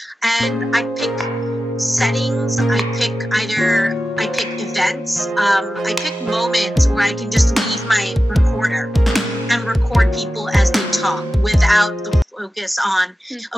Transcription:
0.39 0.98 A#2 medium
0.39 0.98 A#3 medium
0.39 0.99 C#4 medium
0.39 0.99 G#4 medium
0.43 1.00 C5 medium
0.99 1.97 A#2 medium
0.99 1.97 A#3 medium
0.99 1.98 C#4 medium
0.99 1.98 G#4 medium
0.99 1.99 A#4 medium
1.21 finger snap medium
1.98 2.56 A#2 medium
1.98 2.57 A#3 medium
1.98 2.57 C#4 medium
1.98 2.58 G#4 medium
2.02 2.58 C5 medium
2.57 3.37 A#2 medium
2.57 3.37 A#3 medium
2.57 3.38 C#4 medium
2.57 3.38 G#4 medium
2.57 3.39 A#4 medium
2.79 finger snap medium
3.57 4.15 D#3 medium
3.57 4.16 A#3 medium
3.57 4.16 F4 medium
3.57 4.17 F#4 medium
3.61 4.17 C#5 medium
4.16 4.96 D#3 medium
4.16 4.96 A#3 medium
4.16 4.97 F4 medium
4.16 4.97 F#4 medium
4.20 4.98 C5 medium
4.38 finger snap medium
5.16 5.74 F3 medium
5.16 5.75 F4 medium
5.16 5.75 G#4 medium
5.16 5.76 C5 medium
5.16 5.76 D#5 medium
5.76 6.25 F3 medium
5.76 6.25 F4 medium
5.76 6.26 G#4 medium
5.76 6.26 C5 medium
5.76 6.27 D#5 medium
5.97 finger snap medium
6.27 6.41 F3 medium
6.27 6.42 F4 medium
6.27 6.42 G#4 medium
6.27 6.42 C5 medium
6.27 6.42 D#5 medium
6.75 7.33 A#2 medium
6.75 7.34 A#3 medium
6.75 7.34 C#4 medium
6.75 7.35 G#4 medium
6.75 kick loud
6.79 7.35 C5 medium
7.34 8.33 A#2 medium
7.34 8.33 A#3 medium
7.34 8.34 C#4 medium
7.34 8.34 G#4 medium
7.34 kick loud
7.39 8.35 A#4 medium
7.56 finger snap medium
7.56 snare loud
8.16 kick medium
8.34 8.92 A#2 medium
8.34 8.93 A#3 medium
8.34 8.93 C#4 medium
8.34 8.94 G#4 medium
8.34 kick loud
8.38 8.94 C5 medium
8.94 9.73 A#2 medium
8.94 9.73 A#3 medium
8.94 9.74 C#4 medium
8.94 9.74 G#4 medium
8.94 9.75 A#4 medium
8.94 kick medium
9.06 snare soft
9.15 finger snap medium
9.15 snare loud
9.75 kick medium
9.93 10.51 D#3 medium
9.93 10.52 A#3 medium
9.93 10.52 F4 medium
9.93 10.53 F#4 medium
9.93 10.53 C#5 medium
9.93 kick loud
10.52 11.32 D#3 medium
10.52 11.32 A#3 medium
10.52 11.33 F4 medium
10.52 11.33 F#4 medium
10.52 11.34 C5 medium
10.52 kick medium
10.74 finger snap medium
10.74 snare loud
11.34 kick medium
11.52 12.10 F3 medium
11.52 12.11 F4 medium
11.52 12.11 G#4 medium
11.52 12.12 C5 medium
11.52 kick loud
11.56 12.12 D#5 medium
12.11 12.22 F3 medium
12.11 12.22 F4 medium
12.11 12.22 G#4 medium
12.11 12.22 C5 medium
12.11 kick medium
12.15 12.22 D#5 medium

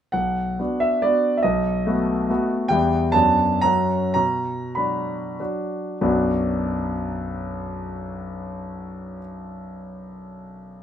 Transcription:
0.12 0.58 B1 soft
0.12 0.81 F#5 medium
0.59 0.99 B3 soft
0.59 1.00 D4 soft
0.59 1.00 F#4 soft
0.80 1.03 E5 medium
1.02 1.40 B3 soft
1.02 1.40 D4 soft
1.02 1.41 F#4 soft
1.02 1.37 D5 medium
1.37 1.44 E5 soft
1.43 1.85 B1 medium
1.43 2.49 D#5 medium
1.86 2.25 A3 soft
1.86 2.25 B3 soft
1.86 2.26 F#4 soft
2.30 2.67 A3 soft
2.30 2.67 B3 soft
2.30 2.67 F#4 medium
2.68 3.13 E2 medium
2.68 3.11 G3 soft
2.68 3.11 B3 soft
2.68 3.11 E4 soft
2.68 3.14 G5 medium
3.12 3.61 F#2 medium
3.12 3.59 F#3 soft
3.12 3.59 B3 soft
3.12 3.60 D4 soft
3.12 3.62 A5 medium
3.61 4.14 F#2 medium
3.61 4.12 F#3 soft
3.61 4.12 C#4 soft
3.61 4.13 F#4 soft
3.61 4.12 A#5 medium
4.14 4.74 B2 soft
4.14 4.74 A#5 medium
4.75 5.36 F#3 soft
4.75 5.36 D4 soft
4.75 5.36 F#4 soft
4.75 5.39 B5 medium
5.40 5.97 F#3 soft
5.40 5.98 D4 soft
5.40 5.98 F#4 soft
6.01 9.18 B1 medium
6.01 9.19 F#2 soft
6.01 9.19 F#3 soft
6.01 9.18 B3 soft
6.01 9.19 D4 soft
6.01 9.19 F#4 soft

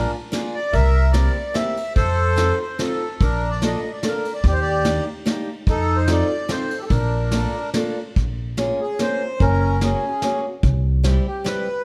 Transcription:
0.00 0.14 A#3 medium
0.00 0.12 D4 medium
0.00 0.13 D4 medium
0.00 0.14 F4 medium
0.00 0.14 G#4 medium
0.00 0.12 A#4 medium
0.32 0.54 A#3 medium
0.32 0.54 D4 medium
0.32 0.55 F4 medium
0.32 0.55 G#4 medium
0.32 snare medium
0.32 ride soft
0.55 0.74 D5 loud
0.73 1.27 C2 loud
0.73 1.32 A#4 medium
0.73 1.11 E5 loud
0.73 kick medium
0.73 ride soft
1.12 1.36 A#3 medium
1.12 1.36 C4 medium
1.12 1.36 E4 medium
1.12 1.36 G4 medium
1.12 1.56 D5 medium
1.12 snare medium
1.12 ride soft
1.54 1.77 A#3 medium
1.54 1.77 C4 medium
1.54 1.77 E4 soft
1.54 1.77 G4 medium
1.54 1.93 E5 medium
1.54 snare medium
1.54 ride soft
1.77 ride soft
1.96 2.50 F2 loud
1.96 2.56 A4 medium
1.96 2.59 C5 loud
1.96 kick medium
1.96 ride soft
2.36 2.59 C4 medium
2.36 2.59 D#4 medium
2.36 2.59 F4 medium
2.36 2.60 A4 medium
2.36 snare medium
2.36 ride soft
2.60 2.80 C5 medium
2.79 3.01 C4 medium
2.79 3.01 D#4 soft
2.79 3.01 F4 medium
2.79 3.02 A4 medium
2.79 3.23 A4 medium
2.79 snare medium
2.79 ride soft
3.21 3.74 A#1 loud
3.21 3.81 D4 medium
3.21 3.50 A#4 loud
3.21 kick medium
3.21 ride soft
3.50 3.64 D5 loud
3.62 3.84 A#3 medium
3.62 3.84 D4 medium
3.62 3.84 F4 medium
3.62 3.84 A4 medium
3.62 3.92 D#5 medium
3.62 snare medium
3.62 ride soft
3.93 4.05 D5 medium
4.03 4.25 A#3 medium
4.03 4.25 D4 medium
4.03 4.25 F4 soft
4.03 4.25 A4 medium
4.03 snare medium
4.03 ride soft
4.07 4.33 A#4 medium
4.25 ride soft
4.34 4.47 D5 medium
4.44 4.97 D#2 loud
4.44 5.04 G4 medium
4.44 kick medium
4.44 ride soft
4.49 4.60 C5 medium
4.49 4.54 D5 loud
4.61 5.05 D5 loud
4.84 5.07 A#3 medium
4.84 5.07 D4 medium
4.84 5.07 D#4 medium
4.84 5.07 G4 medium
4.84 snare medium
4.84 ride soft
5.26 5.48 A#3 medium
5.26 5.48 D4 medium
5.26 5.48 D#4 medium
5.26 5.49 G4 medium
5.26 snare medium
5.26 ride soft
5.67 6.21 F2 loud
5.67 6.27 D#4 medium
5.67 5.97 A4 loud
5.67 kick medium
5.67 ride soft
5.97 6.10 C5 loud
6.08 6.30 C4 medium
6.08 6.30 D#4 medium
6.08 6.30 F4 medium
6.08 6.31 A4 medium
6.08 6.52 D5 medium
6.08 snare medium
6.08 ride soft
6.49 6.71 C4 medium
6.49 6.71 D#4 medium
6.49 6.71 F4 medium
6.49 6.71 A4 medium
6.49 6.79 C5 medium
6.49 snare medium
6.49 ride soft
6.71 ride soft
6.78 6.85 G4 medium
6.78 6.82 A4 medium
6.86 6.91 A4 medium
6.86 7.70 A#4 medium
6.86 ride soft
6.90 7.45 A#1 loud
6.90 7.70 D4 medium
6.90 kick medium
7.31 7.54 A#3 medium
7.31 7.55 D4 medium
7.31 7.55 F4 soft
7.31 7.55 A4 medium
7.31 snare medium
7.31 ride medium
7.74 7.97 A#3 medium
7.74 7.97 D4 medium
7.74 7.97 F4 medium
7.74 7.97 A4 medium
7.74 snare medium
7.74 ride soft
8.16 8.70 A#1 medium
8.16 kick medium
8.16 closed hi-hat soft
8.57 8.79 A#3 medium
8.57 8.80 C#4 medium
8.57 8.80 F4 medium
8.57 8.80 G#4 medium
8.57 snare medium
8.57 closed hi-hat soft
8.81 9.01 G#4 medium
8.99 9.21 A#3 medium
8.99 9.21 C#4 medium
8.99 9.22 F4 medium
8.99 9.22 G#4 medium
8.99 9.43 C5 medium
8.99 snare medium
8.99 closed hi-hat soft
9.40 9.94 F#1 medium
9.40 9.82 C#4 medium
9.40 9.83 A#4 loud
9.40 kick medium
9.40 closed hi-hat soft
9.81 10.03 A#3 medium
9.81 10.03 C#4 soft
9.81 10.41 C#4 soft
9.81 10.03 F#4 medium
9.81 10.04 G#4 medium
9.81 10.41 G#4 medium
9.81 snare medium
9.81 closed hi-hat soft
10.22 10.44 A#3 medium
10.22 10.44 C#4 medium
10.22 10.44 F#4 medium
10.22 10.45 G#4 medium
10.22 snare medium
10.22 closed hi-hat medium
10.63 11.17 C2 loud
10.63 kick medium
10.63 closed hi-hat soft
11.03 11.26 G3 medium
11.03 11.26 C4 medium
11.03 11.26 E4 medium
11.03 11.26 G4 medium
11.03 snare medium
11.03 closed hi-hat medium
11.27 11.46 G4 medium
11.44 11.67 G3 medium
11.44 11.67 C4 medium
11.44 11.67 E4 soft
11.44 11.67 G4 medium
11.44 11.84 B4 medium
11.44 snare medium
11.44 closed hi-hat soft

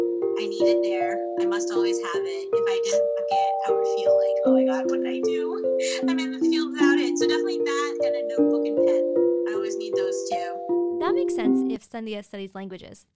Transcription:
0.00 0.59 F4 medium
0.22 0.62 G4 medium
0.22 1.75 A#4 medium
0.60 1.36 F4 medium
0.60 2.14 D5 medium
1.01 2.15 F5 medium
1.38 1.75 F4 medium
1.76 1.93 F4 medium
1.76 2.14 A#4 medium
2.14 2.50 G4 medium
2.53 3.67 A#4 medium
2.92 4.05 D5 medium
3.31 4.47 G5 medium
3.69 4.46 G4 medium
3.69 4.07 A#4 medium
4.06 4.46 A#4 medium
4.06 4.43 D5 medium
4.45 6.01 C4 medium
4.45 5.20 C5 medium
4.85 6.02 F4 medium
5.23 6.45 A4 medium
5.64 6.03 C5 medium
6.03 6.81 C4 medium
6.41 6.59 E4 medium
6.80 8.37 D4 medium
6.80 7.17 F4 medium
7.21 8.76 F4 medium
7.21 7.59 A#4 medium
7.60 8.37 A#4 medium
8.00 9.16 D5 medium
8.38 9.16 D4 medium
8.38 8.74 A#4 medium
8.77 9.15 F4 medium
8.77 9.13 C5 medium
9.16 10.68 F4 medium
9.16 9.92 B4 medium
9.55 9.92 G4 medium
9.93 10.99 G4 medium
9.93 11.46 B4 medium
10.32 11.46 F5 medium
10.69 11.07 F4 medium
11.01 11.06 G4 medium
11.07 11.47 F4 medium
11.07 11.45 G4 medium
11.45 11.76 C4 medium
11.45 11.76 G4 medium

